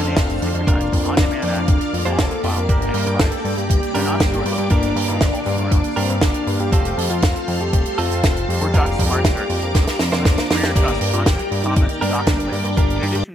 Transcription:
Already playing: A3 C4 D4 F4 A4 C5 F5 C6
0.04 F2, closed hi-hat
0.17 F1, kick, snare, closed hi-hat
0.30 closed hi-hat
0.42 F2 D4, open hi-hat
0.55 F2, closed hi-hat
0.67 F1 A#3 D4 F4 A#4 D5 F5 D6, kick, closed hi-hat
0.80 closed hi-hat
0.92 F2, kick, open hi-hat
1.05 F2, closed hi-hat
1.17 F1, kick, snare, closed hi-hat
1.31 closed hi-hat
1.42 F2, open hi-hat
1.55 F2, closed hi-hat
1.68 F1, kick, closed hi-hat
1.81 closed hi-hat
1.93 F2 F4, open hi-hat
2.05 F2 A#3 D4 F4 G4 C5, closed hi-hat
2.19 F1 A4, kick, snare, closed hi-hat
2.31 closed hi-hat
2.43 F2 A#3 D4 F4 G4, open hi-hat
2.56 F2 A#4, closed hi-hat
2.69 G1 A#3 D4 G4 A#4 D5 G5, kick, closed hi-hat
2.82 closed hi-hat
2.94 G2, open hi-hat
3.07 G2, closed hi-hat
3.19 G1 A4, kick, snare, closed hi-hat
3.32 closed hi-hat
3.45 G2, open hi-hat
3.57 G2 G4, closed hi-hat
3.70 G1, kick, closed hi-hat
3.83 closed hi-hat
3.95 G2 A#3 D4 G4 A#4, open hi-hat
4.07 G2, closed hi-hat
4.20 G1, kick, snare, closed hi-hat
4.33 closed hi-hat
4.45 G2, open hi-hat
4.58 G2, closed hi-hat
4.70 G1 A#3 D4 G4 A#4 F5, kick, closed hi-hat
4.83 closed hi-hat
4.96 G2, open hi-hat
5.08 G2 D#4, closed hi-hat
5.21 G1 D4, kick, snare, closed hi-hat
5.34 closed hi-hat
5.46 G2, open hi-hat
5.58 G2, closed hi-hat
5.71 G1 D4, kick, closed hi-hat
5.84 closed hi-hat
5.96 G2 A#3 C4 D4 G4 A#4, open hi-hat
6.09 G2 C4, closed hi-hat
6.21 G1 D4, kick, snare, closed hi-hat
6.34 closed hi-hat
6.47 G2, open hi-hat
6.60 G2 G4, closed hi-hat
6.72 F1 A3 C4 F4 A4 C5 C6, kick, closed hi-hat
6.85 closed hi-hat
6.97 F2, open hi-hat
7.10 F2 F4, closed hi-hat
7.22 F1 F4, kick, snare, closed hi-hat
7.36 closed hi-hat
7.48 F2, open hi-hat
7.60 F2 G4, closed hi-hat
7.73 F1, kick, closed hi-hat
7.86 closed hi-hat
7.98 F2 A3 C4 F4 A4, open hi-hat
8.11 F2, closed hi-hat
8.23 F1, kick, snare, closed hi-hat
8.37 closed hi-hat
8.49 F2 G4, open hi-hat
8.61 F2, closed hi-hat
8.74 F1 A#3 D4 F4 A#4 D5 D6, kick, closed hi-hat
8.86 closed hi-hat
8.99 F2, kick, open hi-hat
9.12 F2, closed hi-hat
9.24 F1, kick, snare, closed hi-hat
9.37 closed hi-hat
9.50 F2, open hi-hat
9.62 F2, closed hi-hat
9.75 F1, kick, snare, closed hi-hat
9.87 snare, closed hi-hat
9.99 F2 C4, snare, open hi-hat
10.12 F2 A#3 C4 D4 F4 C5, snare, closed hi-hat
10.25 F1 D4, kick, snare, closed hi-hat
10.38 snare, closed hi-hat
10.50 F2 A#3 D4 F4 G4, snare, open hi-hat
10.63 F2 G4, snare, closed hi-hat
10.75 G1 A#3 G4 A#4 D5 G5 D6, kick, closed hi-hat, crash
10.88 closed hi-hat
11.01 G2, open hi-hat
11.13 G2 F4, closed hi-hat
11.26 G1 G4, kick, snare, closed hi-hat
11.39 closed hi-hat
11.51 G2, open hi-hat
11.64 G2 D#4, closed hi-hat
11.76 G1, kick, closed hi-hat
11.89 closed hi-hat
12.01 G2 A#3 D4 G4 A#4, open hi-hat
12.14 G2, closed hi-hat
12.27 G1, kick, snare, closed hi-hat
12.40 closed hi-hat
12.52 G2 D4, open hi-hat
12.65 G2, closed hi-hat
12.77 G1 A#3 D4 G4 A#4, kick, closed hi-hat
12.90 closed hi-hat
13.02 G2, open hi-hat
13.15 G2, closed hi-hat

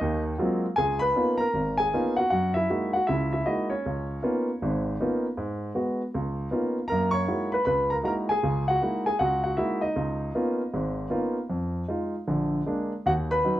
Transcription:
Already playing: D#5
0.01 D#2 D#3
0.38 F#3 G#3 A#3 C4 F4
0.76 C#2 G#4 G#5
0.99 B4 B5
1.16 A#3 B3 C#4 D#4 F4
1.38 A#4 A#5
1.54 G#1
1.77 G#4 G#5
1.93 A#3 B3 C#4 D#4 F4
2.17 F#4 F#5
2.30 F#2 F#4 F#5
2.54 E4 E5
2.70 G#3 A#3 D#4 E4 F#4
2.93 F#4 F#5
3.07 C#2 C#3 E4 E5
3.33 E4 E5
3.46 G#3 A#3 D#4 E4 F#4 D#5
3.70 C#4 C#5
3.86 C#2
4.22 A#3 B3 C#4 D#4 F4
4.62 G#1 G#2
5.00 A#3 B3 C#4 D#4 F4
5.37 G#2
5.75 G#3 B3 F#4
6.15 C#2
6.51 A#3 B3 C#4 D#4 F4
6.88 F#2 A#4 A#5
6.92 A#3
7.11 C#5 C#6
7.28 G#3 A#3 D#4 E4 F#4
7.52 B4 B5
7.65 C#2 B4 B5
7.90 A#4 A#5
8.03 G#3 A#3 D#4 E4 F#4 A#5
8.08 A#4
8.29 G#4 G#5
8.43 C#2 C#3
8.68 F#4 F#5
8.82 G#3 A#3 D#4 E4 F#4
9.06 G#4 G#5
9.19 C#2 F#4 F#5
9.44 F#4 F#5
9.57 G#3 A#3 D#4 E4 F#4 E5
9.81 D#4 D#5
9.96 C#2
10.34 A#3 B3 C#4 D#4 F4
10.74 G#1 G#2
11.10 A#3 B3 C#4 D#4 F4
11.50 F2
11.88 G#3 D#4 F4
12.27 A#1 D3
12.66 G#3 A#3 D4
13.06 D#2 F#4 F#5
13.31 B4 B5
13.44 F#3 C#4 D#4

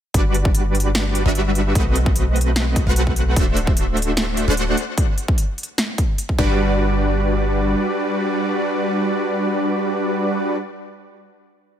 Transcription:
0.14 G1 G3 D4 F#4 B4 D5, kick, closed hi-hat
0.34 closed hi-hat
0.45 kick
0.55 closed hi-hat
0.75 closed hi-hat
0.80 closed hi-hat
0.95 snare, closed hi-hat
1.15 closed hi-hat
1.26 G1 G3 D4 F#4 B4 E5
1.35 closed hi-hat
1.55 closed hi-hat
1.75 B1 A3 C4 F#4 B4 D#5, kick, closed hi-hat
1.96 closed hi-hat
2.06 kick
2.16 closed hi-hat
2.36 closed hi-hat
2.41 closed hi-hat
2.56 snare, closed hi-hat
2.76 kick, closed hi-hat
2.87 B1 A3 C4 F#4 B4 F#5
2.96 closed hi-hat
3.07 kick
3.16 closed hi-hat
3.36 D1 A3 D4 F#4 C5 E5, kick, closed hi-hat
3.57 closed hi-hat
3.67 kick
3.77 closed hi-hat
3.97 closed hi-hat
4.02 closed hi-hat
4.17 snare, closed hi-hat
4.37 closed hi-hat
4.48 D1 A3 D4 F#4 C5 F#5
4.57 closed hi-hat
4.77 closed hi-hat
4.98 kick, closed hi-hat
5.18 closed hi-hat
5.28 kick
5.38 closed hi-hat
5.58 closed hi-hat
5.63 closed hi-hat
5.78 snare, closed hi-hat
5.98 kick, closed hi-hat
6.18 closed hi-hat
6.29 kick
6.39 G1 G3 D4 F#4 B4 D5, kick

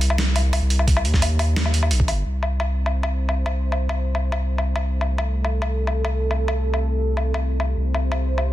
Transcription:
Already playing: C2
0.01 closed hi-hat
0.10 low woodblock
0.18 snare, closed hi-hat
0.36 closed hi-hat, low woodblock
0.53 closed hi-hat, low woodblock
0.62 C2
0.70 closed hi-hat
0.79 low woodblock
0.88 kick, closed hi-hat
0.97 low woodblock
1.05 D#2, closed hi-hat
1.14 kick, snare
1.22 closed hi-hat, low woodblock
1.39 closed hi-hat, low woodblock
1.56 snare, closed hi-hat
1.66 low woodblock
1.74 closed hi-hat
1.83 low woodblock
1.91 A#1, closed hi-hat
2.00 kick
2.08 G1, closed hi-hat, low woodblock
2.26 C2 C4 G4 C5
2.43 low woodblock
2.60 low woodblock
2.86 low woodblock
3.03 low woodblock
3.29 low woodblock
3.46 low woodblock
3.72 low woodblock
3.89 low woodblock
4.15 low woodblock
4.32 low woodblock
4.58 low woodblock
4.76 low woodblock
5.01 A4, low woodblock
5.18 low woodblock
5.45 low woodblock
5.62 low woodblock
5.87 low woodblock
6.05 low woodblock
6.31 low woodblock
6.48 low woodblock
6.74 low woodblock
7.17 low woodblock
7.34 low woodblock
7.60 low woodblock
7.77 C2 C5
7.95 low woodblock
8.12 low woodblock
8.38 low woodblock

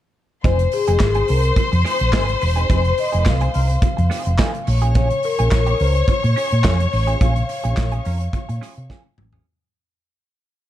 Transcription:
0.44 F1 C4 D#4 G#4 C5 C6, kick, closed hi-hat
0.59 muted clean electric guitar stroke, closed hi-hat
0.72 G#4, muted clean electric guitar stroke, open hi-hat
0.87 F1 C4 D#4 G#4, closed hi-hat
0.99 G#1, kick, snare, clap, closed hi-hat
1.15 C4 D#4 G#4, closed hi-hat
1.28 C2 C4 D#4 A#4, open hi-hat
1.43 muted clean electric guitar stroke, closed hi-hat
1.56 C5, muted clean electric guitar stroke, muted fingered electric bass stroke, kick, closed hi-hat
1.72 F2, muted clean electric guitar stroke, closed hi-hat
1.85 C4 D#4 G#4, snare, open hi-hat
1.99 A#1, muted clean electric guitar stroke, closed hi-hat
2.13 G#1 C4 D#4 G#4, kick, snare, clap, closed hi-hat
2.28 muted clean electric guitar stroke, closed hi-hat
2.41 E1, muted clean electric guitar stroke, open hi-hat
2.56 C4 D#4 G#4, closed hi-hat
2.69 F1 C4 D#4 G#4 C5, kick, closed hi-hat
2.85 closed hi-hat
2.98 D#5, muted clean electric guitar stroke, open hi-hat
3.12 F1 C4 D#4 G#4, closed hi-hat
3.25 C2 F5, kick, snare, clap, closed hi-hat
3.41 C4 D#4 G#4, closed hi-hat
3.54 C2 C4 D#4 A#4, open hi-hat
3.69 muted clean electric guitar stroke, closed hi-hat
3.82 muted clean electric guitar stroke, muted fingered electric bass stroke, kick, closed hi-hat
3.97 F2, muted clean electric guitar stroke, closed hi-hat
4.10 C4 D#4 G#4, snare, open hi-hat
4.25 F1, muted clean electric guitar stroke, closed hi-hat
4.38 C4 D#4 G#4, kick, snare, clap, closed hi-hat
4.54 muted clean electric guitar stroke, closed hi-hat
4.67 A#1 C#5 C#6, muted clean electric guitar stroke, open hi-hat
4.82 C#4 F4 G#4, closed hi-hat
4.95 C#4 F4 G#4 C#5, kick, closed hi-hat
5.10 muted clean electric guitar stroke, closed hi-hat
5.23 A#4, muted clean electric guitar stroke, open hi-hat
5.39 A#1 C#4 F4 G#4, closed hi-hat
5.51 A#1, kick, snare, clap, closed hi-hat
5.66 C#4 F4 G#4, closed hi-hat
5.80 C#2 C#4 F4 A#4 C5, open hi-hat
5.95 muted clean electric guitar stroke, closed hi-hat
6.08 C#5, muted fingered electric bass stroke, muted clean electric guitar stroke, kick, closed hi-hat
6.23 A#2, muted clean electric guitar stroke, closed hi-hat
6.36 C#4 F4 G#4, open hi-hat
6.51 A#2, muted clean electric guitar stroke, closed hi-hat
6.64 F2 C#4 F4 G#4, kick, snare, clap, closed hi-hat
6.79 muted clean electric guitar stroke, closed hi-hat
6.92 A1, muted clean electric guitar stroke, open hi-hat
7.07 C#4 F4 G#4, closed hi-hat
7.21 A#1 C#4 F4 G#4 F5, kick, closed hi-hat
7.36 muted clean electric guitar stroke, closed hi-hat
7.49 muted clean electric guitar stroke, open hi-hat
7.64 A#1 C#4 F4 G#4, closed hi-hat
7.77 A#1, kick, snare, clap, closed hi-hat
7.92 C#4 F4 G#4, closed hi-hat
8.05 F2 C#4 F4 A#4, open hi-hat
8.21 muted clean electric guitar stroke, closed hi-hat
8.33 muted clean electric guitar stroke, muted fingered electric bass stroke, kick, closed hi-hat
8.49 A#2, muted clean electric guitar stroke, closed hi-hat
8.61 C#4 F4 G#4, snare, open hi-hat
8.76 C3, muted clean electric guitar stroke, closed hi-hat
8.89 C#4 F4 G#4, kick, snare
9.05 muted clean electric guitar stroke
9.18 A1, muted clean electric guitar stroke, mid tom
9.33 C#4 F4 G#4, floor tom

